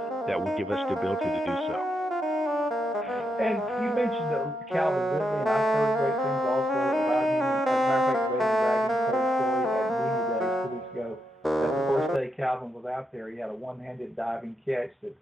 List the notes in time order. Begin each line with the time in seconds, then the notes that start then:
0.10 C4
0.22 A#3
0.46 D#4
0.71 C#4
0.85 C4
0.95 A#3
1.21 D#4
1.47 C#4
1.61 D#4
1.73 F#4
2.10 F4
2.22 D#4
2.47 D4
2.71 A#3
2.94 G#3
3.08 B3
3.21 A#3
3.58 G#3
3.69 B3
3.94 A#3
4.71 F#3
5.20 G#3
5.46 A3
5.95 A#3
6.19 C4
6.69 C#4
6.93 D#4
7.41 C#4
7.66 C4
8.14 A#3
8.40 A3
8.89 A#3
9.13 C4
9.65 A3
9.89 A#3
10.40 F#3
11.44 D#2
11.71 C#3
11.96 D#3
12.08 F3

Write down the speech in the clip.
that will give us the ability to do so. And you mentioned uh, Calvin Ridley, and I've heard great things also about him. And as a matter of fact, Reggie Ragland told a story at Media Days two weeks ago that the first day Calvin was out there, he had a one-handed diving catch that